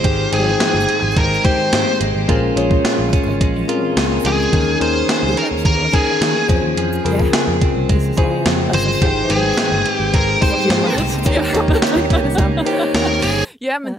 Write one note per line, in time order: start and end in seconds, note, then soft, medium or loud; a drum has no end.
0.00 0.63 G#3 medium
0.00 0.32 C4 medium
0.00 0.26 D#4 medium
0.00 0.29 C5 loud
0.04 0.25 G#1 medium
0.04 0.85 G#2 medium
0.04 2.29 D#3 medium
0.04 0.26 G4 medium
0.04 0.59 G4 medium
0.04 0.26 G#4 medium
0.04 0.26 C5 medium
0.04 kick medium
0.04 closed hi-hat medium
0.32 0.54 G#1 medium
0.32 1.18 G#3 medium
0.32 0.87 C4 medium
0.32 1.18 D#4 medium
0.32 1.20 G#4 medium
0.32 1.18 C5 medium
0.32 1.18 G5 medium
0.32 closed hi-hat medium
0.60 1.43 G4 medium
0.60 snare medium
0.60 closed hi-hat medium
0.74 0.85 G1 medium
0.88 1.71 C4 medium
0.88 closed hi-hat medium
1.03 1.13 G#1 medium
1.16 1.38 G#1 medium
1.16 2.00 G#3 medium
1.16 1.45 A#4 medium
1.16 kick medium
1.16 closed hi-hat medium
1.44 2.09 G#3 medium
1.44 2.08 D#4 medium
1.44 2.09 G4 medium
1.44 2.29 G4 medium
1.44 2.09 C5 medium
1.44 1.97 C5 medium
1.44 kick medium
1.44 closed hi-hat medium
1.73 1.83 G#2 medium
1.73 2.34 C4 medium
1.73 snare loud
1.73 closed hi-hat medium
2.01 2.11 G#1 medium
2.01 2.28 G#3 medium
2.01 closed hi-hat medium
2.15 2.25 G#1 medium
2.28 2.50 A#1 loud
2.28 3.09 A#2 medium
2.28 3.40 G#3 medium
2.28 2.50 C#4 medium
2.28 2.50 F4 medium
2.28 2.83 F4 medium
2.28 2.50 G#4 medium
2.28 2.50 A#4 medium
2.28 kick medium
2.28 closed hi-hat medium
2.56 2.78 A#1 medium
2.56 3.42 C#4 medium
2.56 3.12 C#4 medium
2.56 3.42 F4 medium
2.56 3.42 G#4 medium
2.56 3.43 C#5 medium
2.56 closed hi-hat medium
2.71 kick medium
2.85 3.68 F4 medium
2.85 snare medium
2.85 closed hi-hat medium
2.99 3.09 A#1 medium
3.13 3.96 C#4 medium
3.13 kick medium
3.13 closed hi-hat medium
3.27 3.37 G#1 medium
3.41 3.62 A#1 medium
3.41 4.24 G#3 medium
3.41 kick medium
3.41 closed hi-hat medium
3.68 3.75 C4 medium
3.68 4.33 F4 medium
3.68 4.53 F4 medium
3.68 4.33 G#4 medium
3.68 4.33 A#4 medium
3.68 closed hi-hat medium
3.74 4.36 C#4 medium
3.97 4.18 C#2 medium
3.97 4.81 C#4 medium
3.97 snare loud
3.97 closed hi-hat medium
4.25 4.46 C#2 medium
4.25 5.65 G#3 medium
4.25 4.78 G#4 medium
4.25 closed hi-hat medium
4.52 4.74 D#2 loud
4.52 5.33 D#3 medium
4.52 6.49 D#3 medium
4.52 4.74 C#4 medium
4.52 4.74 D#4 medium
4.52 4.74 G#4 medium
4.52 5.09 G#4 medium
4.52 4.75 A#4 medium
4.52 kick medium
4.52 closed hi-hat medium
4.80 5.02 D#2 medium
4.80 5.66 C#4 medium
4.80 5.37 C#4 medium
4.80 5.66 D#4 medium
4.80 5.66 G#4 medium
4.80 5.67 A#4 medium
4.80 5.38 C5 loud
4.80 closed hi-hat medium
5.09 5.93 G#4 medium
5.09 snare loud
5.09 closed hi-hat medium
5.23 5.34 C#2 medium
5.37 6.21 C#4 medium
5.37 5.46 A#4 medium
5.37 closed hi-hat medium
5.51 5.62 D#2 medium
5.65 5.86 D#2 medium
5.65 6.55 A#3 medium
5.65 5.94 A#4 medium
5.65 kick medium
5.65 closed hi-hat medium
5.92 6.47 C#4 medium
5.92 6.49 D#4 medium
5.92 6.48 G#4 medium
5.92 6.78 G#4 medium
5.92 6.46 G#4 medium
5.92 6.49 A#4 medium
5.92 kick medium
5.92 closed hi-hat medium
6.21 6.32 D#3 medium
6.21 7.05 C#4 medium
6.21 snare loud
6.21 closed hi-hat medium
6.49 6.60 F2 medium
6.49 6.76 F3 medium
6.49 6.94 C#4 medium
6.49 6.94 F4 medium
6.49 6.94 G#4 medium
6.49 6.94 C5 medium
6.49 kick loud
6.49 closed hi-hat medium
6.63 6.74 D#2 medium
6.77 6.98 F2 loud
6.77 9.01 F3 medium
6.77 7.33 G#4 medium
6.77 closed hi-hat medium
7.04 7.26 F2 medium
7.04 7.90 C#3 medium
7.04 7.61 C4 medium
7.04 7.91 F4 medium
7.04 7.91 G#4 medium
7.04 7.91 A#4 medium
7.04 closed hi-hat medium
7.19 kick medium
7.33 8.17 G#4 medium
7.33 snare loud
7.33 closed hi-hat medium
7.48 7.58 F2 medium
7.61 8.45 C4 medium
7.61 kick medium
7.61 closed hi-hat medium
7.76 7.86 C2 medium
7.89 8.11 C#2 medium
7.89 8.73 G#3 medium
7.89 kick medium
7.89 closed hi-hat medium
8.17 8.81 C#3 medium
8.17 8.24 E4 medium
8.17 9.02 G#4 medium
8.17 8.82 G#4 medium
8.17 8.82 C5 medium
8.17 kick medium
8.17 closed hi-hat medium
8.24 8.85 F4 medium
8.46 8.67 F2 medium
8.46 9.29 C4 medium
8.46 snare loud
8.46 closed hi-hat medium
8.73 8.95 G1 medium
8.73 9.60 G#3 medium
8.73 9.32 C5 loud
8.73 closed hi-hat medium
9.01 9.23 G#1 loud
9.01 9.82 G#2 medium
9.01 11.57 D#3 medium
9.01 9.23 D#4 medium
9.01 9.23 G4 medium
9.01 9.57 G4 medium
9.01 9.23 G#4 medium
9.01 9.24 C5 medium
9.01 kick medium
9.01 closed hi-hat medium
9.29 9.51 G#1 medium
9.29 10.15 G#3 medium
9.29 9.84 C4 medium
9.29 10.15 D#4 medium
9.29 9.90 G#4 medium
9.29 9.37 B4 medium
9.29 10.15 G5 medium
9.29 closed hi-hat medium
9.37 10.19 C5 medium
9.57 10.41 G4 medium
9.57 snare loud
9.57 closed hi-hat medium
9.72 9.82 G1 medium
9.85 10.69 C4 medium
9.85 closed hi-hat medium
9.90 10.17 G4 medium
10.00 10.10 G#1 medium
10.14 10.35 G#1 medium
10.14 10.97 G#3 medium
10.14 10.42 A#4 medium
10.14 kick medium
10.14 closed hi-hat medium
10.41 11.06 G#3 medium
10.41 11.06 D#4 medium
10.41 11.06 G4 medium
10.41 11.26 G4 medium
10.41 11.06 C5 medium
10.41 10.94 C5 medium
10.41 kick medium
10.41 closed hi-hat medium
10.70 10.80 G#2 medium
10.70 11.32 C4 medium
10.70 snare loud
10.70 closed hi-hat medium
10.98 11.09 C2 medium
10.98 11.26 G#3 medium
10.98 closed hi-hat medium
11.12 11.23 C#2 medium
11.25 11.47 D#2 loud
11.25 12.06 D#3 medium
11.25 12.37 A#3 medium
11.25 11.47 D#4 medium
11.25 11.47 G4 medium
11.25 11.81 G4 medium
11.25 11.47 A#4 medium
11.25 11.47 C#5 medium
11.25 kick medium
11.25 closed hi-hat medium
11.53 11.75 D#2 medium
11.53 12.09 C#4 medium
11.53 12.39 D#4 medium
11.53 12.39 G4 medium
11.53 12.39 A#4 medium
11.53 12.40 C#5 medium
11.53 closed hi-hat medium
11.68 kick medium
11.82 12.65 G4 medium
11.82 snare loud
11.82 closed hi-hat medium
11.96 12.07 D#2 medium
12.10 12.93 C#4 medium
12.10 kick medium
12.10 closed hi-hat medium
12.24 12.34 C2 medium
12.38 12.59 C#2 medium
12.38 13.21 A#3 medium
12.38 kick medium
12.38 closed hi-hat medium
12.65 13.30 D#4 medium
12.65 13.30 G4 medium
12.65 13.46 G4 medium
12.65 13.30 A#4 medium
12.65 12.73 C5 medium
12.65 closed hi-hat medium
12.73 13.34 C#5 medium
12.94 13.24 D#2 medium
12.94 13.46 C#4 medium
12.94 13.23 A#4 medium
12.94 snare loud
12.94 closed hi-hat medium
13.22 13.43 G1 medium
13.22 13.46 A#3 medium
13.22 13.46 G#4 medium
13.22 closed hi-hat medium